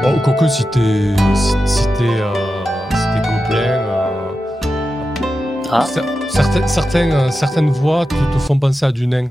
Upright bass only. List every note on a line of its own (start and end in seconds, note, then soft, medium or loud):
0.00 0.18 A1 loud
0.74 0.88 B1 medium
0.89 1.02 A1 medium
1.03 1.14 G1 medium
1.15 1.91 G1 loud
2.90 3.65 A1 loud
4.62 5.36 D2 loud
6.34 7.10 G1 loud
8.11 8.48 E1 medium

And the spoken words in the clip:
Oh, quoique si t'es si, si t'es euh, si t'es gobelin, euh, Ah. cer- certaines certaines certaines voix te, te font penser à du nain.